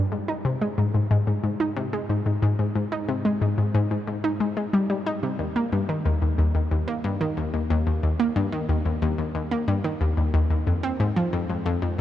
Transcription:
0.12 0.19 G#2 medium
0.28 0.36 D#4 medium
0.45 0.57 C3 medium
0.61 0.77 G#3 medium
0.78 0.90 G#2 medium
0.94 1.06 G#2 medium
1.11 1.23 G#2 loud
1.27 1.34 G#2 medium
1.44 1.51 G#2 medium
1.60 1.67 D#4 medium
1.77 1.89 C3 loud
1.93 2.09 G#3 medium
2.09 2.22 G#2 medium
2.26 2.38 G#2 medium
2.42 2.55 G#2 loud
2.59 2.66 G#2 medium
2.75 2.83 G#2 medium
2.92 2.99 D#4 medium
3.08 3.20 C3 medium
3.25 3.41 G#3 medium
3.41 3.53 G#2 medium
3.58 3.70 G#2 medium
3.74 3.86 G#2 loud
3.91 3.98 G#2 medium
4.07 4.15 G#2 medium
4.24 4.31 D#4 medium
4.40 4.52 G#3 medium
4.57 4.69 G#3 medium
4.73 4.85 G3 medium
4.90 5.06 G3 medium
5.06 5.18 D#4 medium
5.23 5.39 C3 medium
5.39 5.46 D#2 medium
5.56 5.63 A#3 medium
5.72 5.84 G2 medium
5.89 6.05 D#3 medium
6.05 6.17 D#2 medium
6.22 6.34 D#2 medium
6.38 6.50 D#2 medium
6.55 6.62 D#2 medium
6.71 6.78 D#2 medium
6.88 6.95 A#3 medium
7.04 7.16 G2 loud
7.21 7.36 D#3 medium
7.37 7.49 D#2 medium
7.54 7.66 D#2 medium
7.70 7.82 D#2 loud
7.87 7.94 D#2 medium
8.03 8.10 D#2 medium
8.20 8.27 A#3 medium
8.36 8.48 G2 medium
8.52 8.68 D#3 medium
8.69 8.81 D#2 medium
8.85 8.97 D#2 medium
9.02 9.14 D#2 loud
9.18 9.26 D#2 medium
9.35 9.42 D#2 medium
9.51 9.59 A#3 medium
9.68 9.80 G2 loud
9.84 10.00 D#3 medium
10.01 10.13 D#2 medium
10.17 10.29 D#2 medium
10.34 10.46 D#2 medium
10.50 10.58 D#2 medium
10.67 10.74 F2 medium
10.83 10.91 C4 medium
11.00 11.12 G#2 medium
11.16 11.32 F3 medium
11.33 11.45 F2 medium
11.49 11.61 F2 medium
11.66 11.78 F2 loud
11.82 11.89 F2 medium

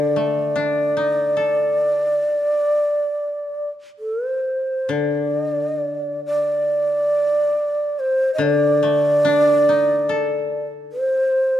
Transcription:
0.00 2.19 D3 medium
0.00 0.56 D#3 soft
0.00 3.70 D5 medium
0.16 1.78 A3 soft
0.56 2.20 D4 soft
0.97 2.63 D#4 soft
1.37 3.07 A4 soft
3.99 4.27 A4 medium
4.27 4.93 C5 medium
4.89 7.53 D3 soft
4.89 6.25 D5 medium
6.26 8.01 D5 medium
7.99 8.34 C5 medium
8.34 8.44 D#5 medium
8.38 10.89 D3 soft
8.38 10.66 D5 medium
8.83 10.51 A3 soft
9.25 10.90 D4 soft
9.69 11.31 D#4 soft
10.09 11.59 A4 soft
10.93 11.59 C5 medium

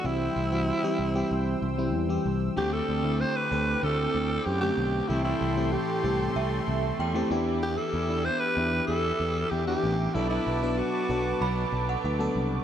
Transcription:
0.00 0.42 E3 medium
0.00 2.53 E6 medium
0.04 0.27 C2 loud
0.04 0.42 G3 medium
0.04 0.42 C4 medium
0.04 1.94 E4 loud
0.04 0.42 G4 medium
0.04 2.55 C5 medium
0.04 2.54 G5 medium
0.36 0.70 C2 medium
0.51 0.76 E3 medium
0.51 0.77 G3 medium
0.51 0.77 C4 medium
0.51 0.77 F#4 medium
0.83 1.08 E3 medium
0.83 1.08 G3 medium
0.83 1.09 C4 medium
0.83 1.09 G4 loud
0.99 1.22 C2 loud
1.14 1.65 E3 medium
1.14 1.65 G3 medium
1.14 1.65 C4 medium
1.14 1.65 G4 loud
1.31 1.54 C2 loud
1.62 1.95 C2 loud
1.78 2.03 E3 medium
1.78 2.03 G3 medium
1.78 2.03 C4 medium
1.78 2.03 E4 medium
1.95 2.17 E2 medium
2.09 2.47 E3 medium
2.09 2.47 G3 medium
2.09 2.47 C4 medium
2.09 2.47 G4 loud
2.26 2.48 C2 medium
2.56 2.80 D2 loud
2.56 2.94 D3 medium
2.56 3.82 D3 medium
2.56 2.94 A3 medium
2.56 3.85 A3 medium
2.56 2.94 C4 medium
2.56 5.07 C4 medium
2.56 3.85 D4 medium
2.56 2.95 G4 medium
2.56 2.74 G4 loud
2.56 7.27 G5 medium
2.56 5.07 D6 medium
2.73 3.22 A4 loud
2.89 3.23 D2 medium
3.04 3.42 D3 medium
3.04 3.42 A3 medium
3.04 3.42 C4 medium
3.04 3.42 E4 medium
3.20 3.37 C5 loud
3.36 3.85 B4 loud
3.51 3.74 D2 loud
3.51 4.39 D3 medium
3.51 4.39 A3 medium
3.51 4.39 C4 medium
3.51 4.39 A4 medium
3.83 4.06 D2 loud
3.83 5.09 D3 medium
3.83 5.12 A3 medium
3.83 5.11 D4 medium
3.83 4.47 A4 loud
4.15 4.38 D2 medium
4.46 4.69 F#2 medium
4.46 4.60 G4 medium
4.61 5.00 D3 medium
4.61 5.00 A3 medium
4.61 5.00 C4 medium
4.61 5.10 G4 loud
4.61 5.00 G4 medium
4.78 5.01 B1 medium
5.08 5.32 C2 loud
5.08 6.35 A2 medium
5.08 5.47 E3 medium
5.08 6.36 E3 medium
5.08 5.47 A3 medium
5.08 5.47 C4 medium
5.08 5.23 E4 medium
5.08 5.47 G4 medium
5.08 7.28 A4 medium
5.08 7.29 C6 medium
5.12 6.36 A3 medium
5.24 5.73 E4 medium
5.41 5.75 C2 medium
5.56 5.94 E3 medium
5.56 5.94 A3 medium
5.56 5.95 C4 medium
5.56 5.95 G4 medium
5.72 6.67 G4 medium
6.03 6.27 C2 medium
6.03 6.91 E3 medium
6.03 6.92 A3 medium
6.03 6.92 C4 medium
6.03 6.92 G4 medium
6.36 6.59 C2 loud
6.36 6.98 A2 medium
6.36 7.00 E3 medium
6.36 7.00 A3 medium
6.36 6.95 E5 medium
6.68 6.91 C2 loud
6.99 7.22 E2 medium
6.99 7.30 A2 medium
6.99 7.31 E3 medium
6.99 7.31 A3 medium
6.99 7.44 G5 loud
7.14 7.29 E3 medium
7.14 7.31 A3 medium
7.14 7.31 C4 medium
7.14 7.30 G4 loud
7.30 7.76 E2 medium
7.30 7.94 E3 medium
7.30 7.94 B3 medium
7.30 7.96 B3 medium
7.30 7.94 D4 medium
7.30 7.92 E4 medium
7.30 7.94 G4 loud
7.30 10.13 G4 medium
7.30 10.13 E5 medium
7.30 12.63 D6 medium
7.62 7.79 G4 loud
7.77 8.26 A4 loud
7.94 8.28 E2 loud
7.94 8.90 B3 soft
7.94 8.88 E4 soft
8.09 8.47 E3 medium
8.09 8.47 B3 medium
8.09 8.47 D4 medium
8.09 8.48 G4 medium
8.24 8.41 C5 loud
8.40 8.86 B4 loud
8.57 8.80 E2 medium
8.57 9.44 E3 medium
8.57 9.45 B3 medium
8.57 9.45 D4 medium
8.57 9.45 E4 medium
8.87 9.11 E2 loud
8.87 10.15 E3 medium
8.87 10.18 B3 medium
8.87 9.52 A4 loud
8.91 10.16 E4 medium
9.20 9.43 E2 medium
9.50 9.74 E2 loud
9.50 9.66 G4 loud
9.67 10.05 E3 medium
9.67 10.05 B3 medium
9.67 10.05 D4 medium
9.67 10.15 G4 loud
9.67 10.05 G4 medium
9.84 10.06 A1 medium
10.14 10.38 B1 loud
10.14 11.39 B2 medium
10.14 10.52 F#3 medium
10.14 11.41 F#3 medium
10.14 10.52 B3 medium
10.14 10.53 D4 medium
10.14 10.29 E4 medium
10.14 10.53 A4 medium
10.14 12.63 B4 medium
10.14 12.63 A5 medium
10.19 11.43 B3 medium
10.30 10.79 E4 medium
10.47 10.81 B1 medium
10.62 11.00 F#3 medium
10.62 11.00 B3 medium
10.62 11.00 D4 medium
10.62 11.00 B4 medium
10.78 11.73 F#4 medium
11.09 11.32 B1 loud
11.09 11.97 F#3 medium
11.09 11.97 B3 medium
11.09 11.97 D4 medium
11.09 11.98 A4 medium
11.40 11.64 B1 loud
11.40 12.63 B2 medium
11.40 12.63 F#3 medium
11.40 12.63 B3 medium
11.40 11.90 B5 loud
11.72 11.95 B1 medium
11.89 12.04 F#5 medium
12.04 12.27 D2 medium
12.04 12.49 F#5 medium
12.19 12.57 F#3 medium
12.19 12.57 B3 medium
12.19 12.57 D4 medium
12.19 12.58 A4 loud
12.36 12.58 C2 medium

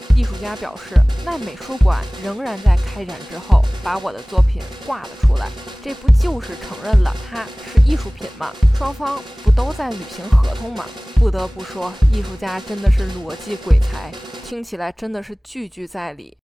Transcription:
0.01 snare soft
0.10 kick medium
0.22 snare soft
0.33 snare soft
0.44 snare soft
0.55 snare soft
0.75 snare soft
0.86 snare soft
0.96 kick medium
1.08 snare soft
1.18 snare soft
1.30 snare soft
1.41 snare soft
1.60 snare soft
1.70 snare soft
1.81 kick medium
1.91 snare soft
2.02 snare soft
2.13 snare soft
2.23 snare soft
2.45 snare soft
2.56 snare soft
2.66 kick medium
2.76 snare soft
2.86 snare soft
3.08 snare soft
3.20 snare soft
3.30 snare soft
3.42 snare soft
3.52 kick medium
3.63 snare soft
3.73 snare soft
3.83 snare soft
3.95 snare soft
4.17 snare soft
4.28 snare soft
4.38 kick medium
4.59 snare soft
4.71 snare soft
4.81 snare soft
5.03 snare soft
5.14 snare soft
5.23 kick medium
5.35 snare soft
5.45 snare soft
5.56 snare soft
5.67 snare soft
5.88 snare soft
6.08 kick loud
6.20 snare soft
6.42 snare soft
6.51 snare soft
6.62 snare soft
6.72 snare soft
6.84 snare soft
6.93 kick medium
7.04 snare soft
7.14 snare soft
7.34 snare soft
7.46 snare soft
7.57 snare soft
7.67 snare soft
7.77 kick medium
7.89 snare soft
7.99 snare soft
8.21 snare soft
8.42 snare soft
8.53 snare soft
8.63 kick medium
8.74 snare soft
8.84 snare soft
9.06 snare soft
9.16 snare soft
9.25 snare soft
9.37 snare soft
9.47 kick medium
9.58 snare soft
9.69 snare soft
9.90 snare soft
10.01 snare soft
10.11 snare soft
10.23 snare soft
10.32 kick medium
10.43 snare soft
10.54 snare soft
10.75 snare soft
10.86 snare soft
10.96 snare soft
11.06 snare soft
11.17 kick medium
11.38 snare soft
11.58 snare soft
11.70 snare soft
11.81 snare soft
11.93 snare soft
12.02 kick medium
12.12 snare soft
12.24 snare soft
12.46 snare soft
12.57 snare soft
12.66 snare soft
12.76 snare soft
12.87 kick medium
12.97 snare soft
13.08 snare soft
13.29 snare soft
13.40 snare soft
13.49 snare soft
13.61 snare soft
13.71 kick medium
13.81 snare soft
13.92 snare soft
14.12 snare soft
14.24 snare soft
14.33 snare soft
14.45 snare soft

